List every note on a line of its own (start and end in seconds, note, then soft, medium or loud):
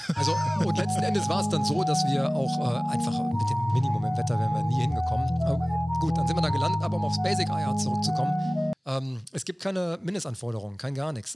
0.16 1.15 G#2 medium
0.16 0.63 A#5 loud
0.36 1.35 D#3 medium
0.56 1.34 G#3 medium
0.66 0.84 G#5 medium
0.85 1.13 F#5 medium
1.16 1.53 G#5 medium
1.35 1.75 G#3 medium
1.55 1.73 G#5 medium
1.74 2.73 D#3 medium
1.74 2.21 F#5 loud
1.94 2.93 F#3 medium
2.14 2.92 A#3 medium
2.24 2.42 D#5 medium
2.44 2.72 F#5 medium
2.73 3.10 G#5 medium
2.93 3.32 A#3 medium
3.12 3.31 F#5 medium
3.32 4.31 G#2 medium
3.32 3.79 A#5 loud
3.52 4.51 B2 medium
3.72 4.50 D#3 medium
3.82 4.00 G#5 medium
4.02 4.29 F#5 medium
4.31 4.68 G#5 medium
4.51 4.90 D#3 medium
4.71 4.89 G#5 medium
4.90 5.89 E2 medium
4.90 5.37 F#5 loud
5.11 6.09 B2 medium
5.30 6.07 E3 medium
5.40 5.58 E5 medium
5.59 5.68 F#5 medium
5.69 5.87 G#5 medium
5.88 6.07 A#5 medium
6.09 6.48 E3 medium
6.09 6.46 G#5 medium
6.48 7.47 G#2 medium
6.48 6.75 A#5 loud
6.68 7.67 D#3 medium
6.87 7.65 G#3 medium
6.98 7.16 G#5 medium
7.17 7.45 F#5 medium
7.47 7.84 G#5 medium
7.67 8.06 G#3 medium
7.86 8.05 G#5 medium
8.05 8.73 D#3 medium
8.05 8.52 F#5 loud
8.26 8.73 F#3 medium
8.45 8.73 A#3 medium
8.55 8.73 D#5 medium